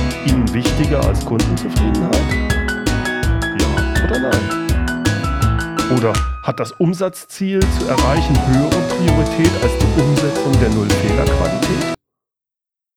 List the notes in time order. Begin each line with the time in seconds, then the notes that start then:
Already playing: C#2 B2 E3 G#3 B3
0.11 E2 B2 B3 E4, muted upright bass stroke, closed hi-hat
0.28 B1 E2 B2, kick, closed hi-hat
0.47 muted upright bass stroke, closed hi-hat
0.65 F#1 E2 C#3 E3 G#3 B3 E4, snare, closed hi-hat
0.84 E2 C#3 B3 E4, muted upright bass stroke, kick, closed hi-hat
1.02 G#1 E2 G#2 C#3, kick, closed hi-hat
1.21 closed hi-hat
1.40 A1 E2 A2 B2, snare, closed hi-hat
1.57 E2 B2, muted upright bass stroke, closed hi-hat
1.76 B1 B2 F#3, kick, closed hi-hat
1.95 muted upright bass stroke, closed hi-hat
2.13 C#2 B2 F#3 G#3 B3 D#4 F#4, snare, closed hi-hat
2.31 B2 G#3 D#4 F#4 B6, kick, closed hi-hat
2.50 D#2 F#2 B2 G#3 G#6, kick, closed hi-hat
2.67 F#6, muted upright bass stroke, closed hi-hat
2.86 G#1 B2 F#3 B3 D#4 F#4, snare, closed hi-hat
3.05 B2 F#3 D#4 F#4 G#6, muted upright bass stroke, closed hi-hat
3.23 A1 A2 E3, kick, closed hi-hat
3.42 G#6, closed hi-hat
3.59 C#2 A2 E3 F#3 A3 C#4 E4, snare, closed hi-hat
3.77 A2 F#3 E4 F#6, kick, closed hi-hat
3.81 C#4
3.95 E2 A2 F#3 A6, kick, closed hi-hat
4.13 G#6, muted upright bass stroke, closed hi-hat
4.31 F#2 A2 E3 A3 C#4 E4 F#6, snare, closed hi-hat
4.50 A2 E3 C#4 E4 E6, muted upright bass stroke, closed hi-hat
4.69 E2 B2, kick, closed hi-hat
4.88 F#6, muted upright bass stroke, closed hi-hat
5.05 E2 G#2 C#3 E3 G#3 B3 E4 G#6, snare, closed hi-hat
5.23 E2 C#3 B3 E4 E6, muted upright bass stroke, kick, closed hi-hat
5.40 A2 E3 E6, kick, closed hi-hat
5.59 F#6, muted upright bass stroke, closed hi-hat
5.77 E2 A2 E3 A3 C#4 E6, snare, closed hi-hat
5.81 E4
5.97 A2 E3 C#4 E4, muted upright bass stroke, closed hi-hat
6.14 D#6, kick, clap
7.61 E2 B2, kick, ride
7.80 muted upright bass stroke, ride
7.94 E3 A#5
7.98 C#2 E2 C#3 G#3 B3 E4 B5, snare, ride
8.16 E2 C#3 B3 E4 G#5, kick, ride
8.35 B1 E2 F#2 C#3 F#5, kick, ride
8.53 E5, muted upright bass stroke, ride
8.71 E2 G#2 B2 C#5, snare, ride
8.89 E2 B2 B4, muted upright bass stroke, ride
9.07 A2 E3 E4 A4, kick, ride
9.26 muted upright bass stroke, ride
9.43 F#2 A2 E3 F#3 A3 C#4 E4, snare, ride
9.62 A2 F#3 C#4 E4 B4, muted upright bass stroke, kick, ride
9.80 G#2 A2 F#3 G#3 A4, kick, ride
9.98 B4, muted upright bass stroke, ride
10.16 F#2 A2 E3 C#5, snare, ride
10.35 A2 E3 G4 B4, muted upright bass stroke, ride
10.53 E2 G#2 B2, kick, ride
10.72 muted upright bass stroke, ride
10.89 E2 F#2 C#3 E3 G#3 B3 E4 B4, snare, ride
11.08 E2 C#3 B3 E4 G#4, muted upright bass stroke, kick, ride
11.26 E2 B2 C#3 C#5, kick, ride
11.45 E5, muted upright bass stroke, ride
11.62 C#2 E2 B2 E3 G#3 B3 E4, snare, ride
11.81 E2 B2 B3 E4 E5, muted upright bass stroke, ride